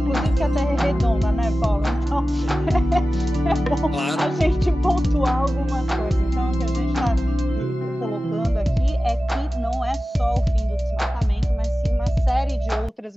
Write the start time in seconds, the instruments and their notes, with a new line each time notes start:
Already playing: 808-style bass B1, synth keys E3 C4 C5, ambient pad G3 C5 E5 C6, vibraphone D4
0.15 synth keys C4, vibraphone E4, clap, closed hi-hat
0.26 808-style bass B1, kick
0.37 synth keys C5, closed hi-hat
0.47 vibraphone D4
0.58 synth keys C5, closed hi-hat
0.69 vibraphone E4
0.79 synth keys E3, vibraphone F#4, clap, closed hi-hat
1.00 808-style bass B1, synth keys C4, kick, closed hi-hat
1.21 808-style bass B1, synth keys C4, vibraphone E4, kick, closed hi-hat
1.43 synth keys E3, vibraphone E4, open hi-hat
1.64 808-style bass B1, synth keys D3, vibraphone D4, ambient pad A4 D5 F#5 B5, kick, closed hi-hat
1.85 synth keys B3, vibraphone E4, clap, closed hi-hat
2.06 synth keys D4, closed hi-hat
2.17 vibraphone D4
2.28 synth keys D4, open hi-hat
2.39 vibraphone E4
2.49 synth keys D3, vibraphone F#4, clap, closed hi-hat
2.70 808-style bass B1, synth keys B3, vibraphone E4, kick, closed hi-hat
2.92 synth keys B3, closed hi-hat
3.13 synth keys F#3, closed hi-hat
3.20 closed hi-hat
3.27 closed hi-hat
3.34 synth keys D3, vibraphone D4, closed hi-hat
3.56 synth keys B3, vibraphone E4, closed hi-hat
3.66 cross-stick
3.77 synth keys D4, closed hi-hat
3.88 vibraphone D4
3.98 synth keys D4, closed hi-hat
4.09 vibraphone E4
4.19 synth keys D3, vibraphone F#4, clap, closed hi-hat
4.41 808-style bass B1, synth keys B3, kick, closed hi-hat
4.61 808-style bass B1, synth keys B3, vibraphone D4, kick, closed hi-hat
4.83 synth keys F#3, vibraphone D4, closed hi-hat
4.90 closed hi-hat
4.98 closed hi-hat
5.04 808-style bass B1, synth keys E3, ambient pad G3 C5 E5 C6, vibraphone D4, kick, closed hi-hat
5.25 synth keys C4, vibraphone E4, clap, closed hi-hat
5.47 synth keys C5, closed hi-hat
5.58 vibraphone D4
5.68 synth keys C5, open hi-hat
5.79 vibraphone E4
5.89 vibraphone F#4, clap, closed hi-hat
6.11 808-style bass B1, synth keys C4, vibraphone E4, kick, closed hi-hat
6.32 synth keys C4, closed hi-hat
6.53 synth keys E3, closed hi-hat
6.61 closed hi-hat
6.68 closed hi-hat
6.75 vibraphone D4, closed hi-hat
6.96 synth keys C4, vibraphone E4, clap, closed hi-hat
7.07 808-style bass B1, kick
7.17 synth keys C5, closed hi-hat
7.28 vibraphone D4
7.38 synth keys C5, closed hi-hat
7.49 vibraphone E4
7.60 synth keys C3, vibraphone F#4
7.81 synth keys C4
8.02 synth keys C4, vibraphone E4
8.24 synth keys E3, vibraphone E4
8.45 808-style bass B1, vibraphone D5, kick, closed hi-hat
8.66 808-style bass B2, vibraphone E5, kick, closed hi-hat
8.77 808-style bass B1, kick
8.88 closed hi-hat
8.98 vibraphone D5
9.09 closed hi-hat
9.19 vibraphone E5
9.30 vibraphone F#5, clap, closed hi-hat
9.51 vibraphone E5, closed hi-hat
9.73 closed hi-hat
9.94 closed hi-hat
10.15 808-style bass B1, vibraphone D5, kick, closed hi-hat
10.36 808-style bass B1, vibraphone E5, kick, closed hi-hat
10.47 808-style bass B1, kick
10.58 closed hi-hat
10.69 vibraphone D5
10.79 closed hi-hat
10.90 vibraphone E5
11.00 vibraphone F#5, clap, closed hi-hat
11.21 808-style bass B1, kick, closed hi-hat
11.43 808-style bass B1, vibraphone D5, kick, closed hi-hat
11.64 vibraphone D5, closed hi-hat
11.85 808-style bass B1, vibraphone D5, kick, closed hi-hat
12.06 808-style bass B1, vibraphone E5, kick, closed hi-hat
12.17 808-style bass B1, kick
12.28 closed hi-hat
12.39 vibraphone D5
12.49 closed hi-hat
12.60 vibraphone E5
12.70 vibraphone F#5, clap, closed hi-hat